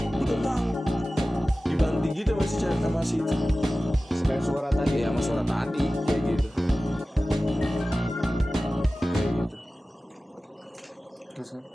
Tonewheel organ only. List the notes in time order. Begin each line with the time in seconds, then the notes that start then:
Already playing: D#3 G#3 C#4 F4
0.73 D#3 G#3 C#4 F4
1.78 D#3 G#3 C#4 D#4
2.26 D#3 G#3 C#4 G#4
3.18 D#3 G#3 C#4 D#4
4.24 D#3 G#3 C#4 F4
4.71 D#3 G#3 C#4 F4
5.64 D#3 G#3 C#4 F4
6.70 D#3 G#3 C#4 F4
7.17 D#3 G#3 C#4 D#4
7.61 A#5
7.79 G5
7.92 F5
8.08 D#3 G#3 C#4 F4
8.23 F5
8.54 D#5
8.71 C#5
8.85 D#5
9.15 D#3 G#3 C#4 F4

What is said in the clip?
belentang. Wah. Dibanting gitu sama si cewek sama si itu. Sampai yang suara tadi. Iya sama suara tadi kayak gitu. Kayak gitu. Terus?